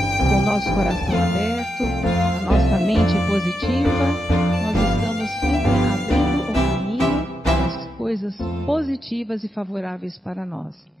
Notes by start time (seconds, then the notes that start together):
Already playing: G1 G2 E3 G3 C4 G4 G5
0.19 C2 C3 E3 G3 C4 G4
0.66 G1 G2 E3 G3 C4 G4
0.90 A5
0.94 D2
0.99 D#2
1.06 E2
1.11 F2 F3 A3 C4 F4 A4 F5
1.58 G5
1.81 C2 C3 F3 A3 C4 F4 A4
2.03 F2 F3 A3 C4 F4 A4 F5
2.49 C2 C3 F3 A3 C4 F4 A4 E5
2.95 F2 F3 C4 D4 F4 A4 D5
3.61 F2 F3 C4 D4 F4 A4 C5
3.84 F2 F3 C4 D4 F4 A4 D5
4.29 F2 F3 C4 D4 F4 A4
4.53 A5
4.74 G1 G2 F3 B3 D4 F4 G4 F5
4.98 F5
5.20 G5
5.42 D2 D3 F3 B3 D4 F4 G4
5.54 E5
5.64 G1 G2 F3 B3 D4 F4 G4 F5
6.09 D2 D3 F3 B3 D4 F4 G4 D5
6.54 C2 C3 E3 G3 C4 E4 G4 E5
7.00 C2 C3 E3 G3 C4 E4 G4 E5
7.45 C2 C3 E3 G3 C4 E4 G4 E5
8.39 F2 A3 C4 F4 A4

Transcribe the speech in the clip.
com o nosso coração aberto, a nossa mente positiva, nós estamos sempre abrindo o caminho para as coisas positivas e favoráveis para nós.